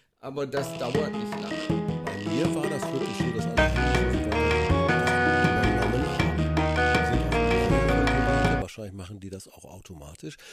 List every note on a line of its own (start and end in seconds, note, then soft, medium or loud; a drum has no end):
0.57 0.88 E3 medium
0.57 0.88 E4 medium
0.57 high bongo medium
0.57 high conga soft
0.57 long guiro medium
0.76 high bongo soft
0.76 high conga soft
0.94 1.10 G#3 medium
0.94 1.10 G#4 medium
0.94 high bongo soft
0.94 high conga medium
0.94 short guiro medium
0.94 claves medium
1.13 1.44 G#3 medium
1.13 1.44 G#4 medium
1.13 high bongo soft
1.13 high conga soft
1.13 short guiro medium
1.32 high bongo medium
1.32 high conga soft
1.32 long guiro medium
1.51 1.66 D#4 medium
1.51 1.66 D#5 medium
1.51 high bongo soft
1.51 high conga soft
1.51 claves medium
1.69 1.85 G#3 medium
1.69 1.85 G#4 medium
1.69 high bongo soft
1.69 low bongo medium
1.69 high conga medium
1.69 short guiro medium
1.88 2.19 B3 medium
1.88 2.19 B4 medium
1.88 high conga medium
1.88 short guiro medium
2.07 high bongo medium
2.07 high conga soft
2.07 long guiro medium
2.07 claves medium
2.26 2.57 E3 medium
2.26 2.57 E4 medium
2.26 high bongo soft
2.26 high conga soft
2.45 high bongo medium
2.45 high conga medium
2.45 short guiro medium
2.63 2.79 G3 medium
2.63 2.79 G4 medium
2.63 high bongo soft
2.63 high conga soft
2.63 short guiro medium
2.63 claves medium
2.82 2.98 E3 medium
2.82 2.98 E4 medium
2.82 high bongo medium
2.82 high conga soft
2.82 long guiro medium
3.00 3.31 G3 medium
3.00 3.32 G4 medium
3.00 high bongo soft
3.00 high conga soft
3.20 high bongo soft
3.20 low bongo medium
3.20 high conga medium
3.20 short guiro medium
3.20 claves medium
3.38 3.54 A#3 medium
3.38 3.54 A#4 medium
3.38 high conga medium
3.38 short guiro medium
3.57 4.09 B1 medium
3.57 3.88 D#3 medium
3.57 3.66 D#3 medium
3.57 3.66 D#4 loud
3.57 3.89 D#4 medium
3.57 3.89 D#5 medium
3.57 high bongo medium
3.57 high conga soft
3.57 high timbale medium
3.57 long guiro medium
3.76 4.11 B2 medium
3.76 4.11 B3 medium
3.76 high bongo soft
3.76 high conga soft
3.76 high timbale medium
3.95 4.10 F#3 medium
3.95 4.10 F#4 medium
3.95 4.11 A#4 medium
3.95 high bongo medium
3.95 high conga medium
3.95 high timbale medium
3.95 claves medium
4.13 4.66 D#2 loud
4.13 4.44 D#3 medium
4.13 4.44 D#4 medium
4.13 4.45 D#5 medium
4.13 high bongo soft
4.13 high conga soft
4.13 short guiro medium
4.32 4.72 A#2 medium
4.32 4.72 A#3 medium
4.32 high bongo medium
4.32 high conga soft
4.32 high timbale medium
4.32 long guiro medium
4.51 4.82 F#3 medium
4.51 4.82 F#4 medium
4.51 4.82 A#4 medium
4.51 high bongo soft
4.51 high conga soft
4.51 high timbale medium
4.51 claves medium
4.69 5.57 F2 medium
4.69 4.88 C#3 medium
4.69 4.88 C#4 loud
4.69 high bongo soft
4.69 low bongo medium
4.69 high conga medium
4.69 short guiro medium
4.88 6.35 B2 loud
4.88 5.19 D#3 medium
4.88 6.35 B3 loud
4.88 5.19 D#4 medium
4.88 5.19 D#5 medium
4.88 high conga medium
4.88 high timbale medium
4.88 short guiro medium
5.07 high bongo medium
5.07 high conga soft
5.07 high timbale medium
5.07 long guiro medium
5.07 claves medium
5.26 5.57 D#3 medium
5.26 5.57 D#4 medium
5.26 5.57 D#5 medium
5.26 high bongo soft
5.26 high conga soft
5.44 high bongo medium
5.44 high conga loud
5.44 high timbale medium
5.44 short guiro medium
5.63 5.98 A#1 loud
5.63 5.94 F3 medium
5.63 5.94 F4 medium
5.63 5.94 G#4 medium
5.63 high bongo soft
5.63 high conga soft
5.63 high timbale medium
5.63 short guiro medium
5.63 claves medium
5.82 high bongo medium
5.82 high conga soft
5.82 high timbale medium
5.82 long guiro medium
6.01 6.18 D2 medium
6.01 6.32 F3 medium
6.01 6.32 F4 medium
6.01 6.32 G#4 medium
6.01 high bongo soft
6.01 high conga soft
6.19 7.07 D#2 medium
6.19 high bongo soft
6.19 low bongo medium
6.19 high conga medium
6.19 high timbale medium
6.19 low timbale medium
6.19 short guiro medium
6.19 claves medium
6.38 6.54 D#3 medium
6.38 6.54 D#4 medium
6.38 6.54 D#5 medium
6.38 short guiro medium
6.57 6.88 D#3 medium
6.57 6.75 D#3 medium
6.57 6.88 D#4 medium
6.57 6.75 D#4 medium
6.57 6.88 D#5 medium
6.57 high bongo medium
6.57 high conga soft
6.57 high timbale medium
6.57 long guiro medium
6.76 7.11 B2 medium
6.76 7.11 B3 medium
6.76 high bongo soft
6.76 high conga soft
6.76 high timbale medium
6.95 7.10 F#3 medium
6.95 7.10 F#4 medium
6.95 7.10 A#4 medium
6.95 high bongo medium
6.95 high conga medium
6.95 high timbale loud
6.95 claves medium
7.13 7.65 A#1 loud
7.13 7.44 D#3 medium
7.13 7.44 D#4 medium
7.13 7.44 D#5 medium
7.13 high bongo soft
7.13 high conga soft
7.13 short guiro medium
7.32 7.67 A#2 medium
7.32 7.68 A#3 medium
7.32 high bongo medium
7.32 high conga soft
7.32 high timbale medium
7.32 long guiro medium
7.50 7.81 F#3 medium
7.50 7.81 F#4 medium
7.50 7.82 A#4 medium
7.50 high bongo soft
7.50 high conga soft
7.50 high timbale medium
7.50 claves medium
7.69 8.57 A1 medium
7.69 7.91 C#3 medium
7.69 7.91 C#4 medium
7.69 high bongo soft
7.69 low bongo medium
7.69 high conga medium
7.69 short guiro medium
7.88 8.62 B2 medium
7.88 8.19 C#3 medium
7.88 8.62 B3 medium
7.88 8.19 C#4 medium
7.88 8.20 C#5 medium
7.88 high conga medium
7.88 high timbale medium
7.88 short guiro medium
8.07 high bongo medium
8.07 high conga soft
8.07 high timbale medium
8.07 long guiro medium
8.07 claves medium
8.26 8.57 C#3 medium
8.26 8.57 C#4 medium
8.26 8.57 C#5 medium
8.26 high bongo soft
8.26 high conga soft
8.44 high bongo medium
8.44 high conga medium
8.44 high timbale medium
8.44 short guiro medium